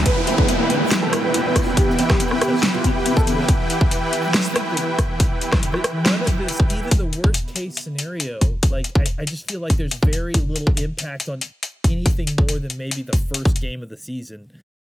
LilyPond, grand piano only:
\new Staff \with { instrumentName = "Grand piano" } { \time 4/4 \key e \minor \tempo 4 = 140 b'16 e'16 e'16 b'16 e'16 e'16 b'16 e'16 e'16 a'16 e'16 b'16 e'16 b'16 e'16 e'16 | g'16 b16 b16 g'16 b16 b16 g'16 b16 b16 f'16 b16 g'16 b16 a'16 b16 b16 | r1 | r1 |
r1 | r1 | r1 | r1 | }